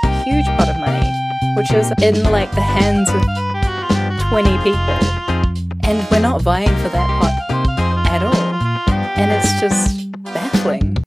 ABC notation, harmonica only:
X:1
M:4/4
L:1/16
Q:"Swing 16ths" 1/4=109
K:Cm
V:1 name="Harmonica"
g6 g8 z2 | z2 =b2 g f =B f B G ^F =F G ^F =F2 | F8 z8 | z2 c'2 g f c f c F F F F F F2 |
G8 z8 |]